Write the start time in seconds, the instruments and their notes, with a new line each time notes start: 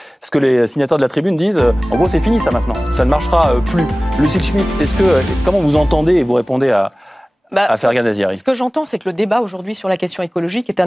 1.58 sub bass A1, grand piano A2 E3 A3 C4 A4, supersaw synth C4 E4 A4, analog synth pad A4 C5 E5 C6, digital synth lead A5, kick, snare, closed hi-hat, riser
1.71 closed hi-hat
1.82 open hi-hat, high woodblock
1.94 sub bass A1, supersaw synth C4 E4 G4, digital synth lead G5, closed hi-hat
2.06 kick, snare, closed hi-hat
2.17 sub bass A1, supersaw synth C4 E4 A4, digital synth lead A5, closed hi-hat
2.29 open hi-hat
2.40 sub bass A1, supersaw synth C4 E4 C5, digital synth lead C6, closed hi-hat, high woodblock
2.50 grand piano B2 F3 B3 D4 B4, analog synth pad F4 B4 D5 B5, kick, snare, closed hi-hat, high woodblock
2.63 closed hi-hat
2.75 sub bass B1, supersaw synth D4 F4 E5, digital synth lead E6, open hi-hat
2.86 closed hi-hat
2.98 kick, snare, closed hi-hat
3.09 sub bass B1, supersaw synth D4 F4 B4, digital synth lead B5, closed hi-hat
3.21 open hi-hat
3.32 closed hi-hat
3.43 sub bass A1, grand piano A2 E3 A3 C4 A4, supersaw synth C4 E4 A4, analog synth pad A4 C5 E5 C6, digital synth lead A5, kick, snare, closed hi-hat
3.56 closed hi-hat
3.67 snare, open hi-hat, high woodblock
3.79 sub bass A1, supersaw synth C4 E4 G4, digital synth lead G5, closed hi-hat
3.90 kick, snare, closed hi-hat
4.02 sub bass A1, supersaw synth C4 E4 A4, digital synth lead A5, closed hi-hat
4.13 snare, open hi-hat
4.25 sub bass A2, supersaw synth C4 E4 C5, digital synth lead C6, closed hi-hat, high woodblock
4.35 grand piano F3 A3 C4 G4, analog synth pad F5 G5, kick, snare, closed hi-hat
4.48 snare, closed hi-hat
4.59 sub bass F1, supersaw synth G3 A3 C4 F4 D5, digital synth lead D6, snare, open hi-hat
4.71 snare, closed hi-hat
4.82 kick, snare, closed hi-hat
4.88 snare
4.94 sub bass F2, supersaw synth G3 A3 C4 F4 A4, digital synth lead A5, snare, closed hi-hat
5.00 snare
5.06 snare, open hi-hat
5.11 snare
5.17 snare, closed hi-hat
5.23 grand piano E3, snare
5.28 sub bass A1, grand piano A3 C4 A4, supersaw synth C4 E4 A4, digital synth lead A5, kick, snare
5.73 sub bass A1, grand piano E3 A3 C4 A4, supersaw synth C4 E4 A4, digital synth lead A5, kick, crash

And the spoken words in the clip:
Ce que les signataires de la tribune disent, euh, en gros, c'est fini ça maintenant, ça ne marchera euh, plus. Lucille Schmitt, est-ce que, euh, comment vous entendez et vous répondez à, Bah, Ce que j'entends, c'est que le débat aujourd'hui sur la question écologique est un